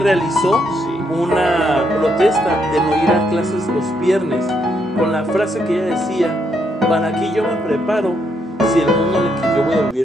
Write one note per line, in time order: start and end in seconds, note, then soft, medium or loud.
0.00 1.25 C#2 medium
0.00 0.40 C#3 soft
0.00 0.37 B4 medium
0.00 0.37 E5 soft
0.00 0.20 A#5 medium
0.00 0.36 B5 medium
0.07 0.25 G#5 medium
0.11 0.68 E3 medium
0.20 0.37 A#5 medium
0.36 0.54 B5 loud
0.42 0.98 C#3 soft
0.52 0.68 C#6 loud
0.66 1.27 E3 soft
0.66 0.95 A#5 medium
0.99 1.29 C#3 medium
1.29 2.44 D#2 medium
1.29 2.15 G#4 medium
1.29 2.15 A#4 medium
1.29 1.44 D#5 medium
1.45 1.60 E5 medium
1.58 2.17 D#3 medium
1.58 1.75 D#5 medium
1.76 1.90 C#5 medium
1.89 2.46 G#3 medium
1.89 2.03 D#5 medium
2.06 2.18 E5 medium
2.18 2.47 D#3 medium
2.18 2.33 F#5 loud
2.35 2.48 G#5 loud
2.48 3.06 D#2 medium
2.48 3.05 A#4 medium
2.48 3.06 C#5 medium
2.48 2.64 G5 medium
2.63 2.78 A#5 medium
2.77 3.07 D#3 medium
2.77 2.91 G#5 loud
2.92 3.06 G5 loud
3.07 4.92 G#2 medium
3.07 4.29 B4 medium
3.07 4.29 D#5 medium
3.07 4.28 G#5 loud
3.39 3.99 F#3 medium
3.69 4.30 B3 medium
4.00 4.63 F#3 medium
4.31 4.94 B3 medium
4.31 4.47 D#5 medium
4.49 4.64 F#5 medium
4.63 4.96 F#3 medium
4.63 4.94 G#5 medium
4.95 6.77 G#2 soft
4.95 5.87 A#4 medium
4.95 5.87 B4 medium
4.95 5.29 D#5 medium
5.27 6.19 D#3 soft
5.27 5.57 C#5 medium
5.59 6.78 G#3 medium
5.59 5.88 D#5 medium
5.90 6.79 B3 soft
5.90 6.22 F#5 medium
6.20 6.79 D#3 soft
6.20 6.53 E5 medium
6.53 6.83 D#5 medium
6.81 8.56 G#2 medium
6.81 7.42 B4 medium
6.81 7.12 F#5 loud
7.12 8.00 E3 soft
7.12 7.44 F#5 medium
7.41 8.56 G#3 medium
7.41 8.28 B4 medium
7.41 8.28 E5 medium
7.70 8.57 B3 medium
8.02 8.59 E3 medium
8.60 9.91 C#2 medium
8.60 9.42 E4 medium
8.60 9.42 G#4 medium
8.60 8.87 C#5 loud
8.88 9.73 G#2 medium
8.88 9.15 B4 loud
9.15 9.91 C#3 medium
9.15 9.42 C#5 medium
9.43 9.91 E3 medium
9.43 9.71 E5 loud
9.72 9.91 G#2 soft
9.72 9.91 D#5 loud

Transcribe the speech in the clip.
realizó Sí. una protesta de no ir a clases los viernes. Con la frase que ella decía, ¿para qué yo me preparo si el mundo en el que yo voy a vivir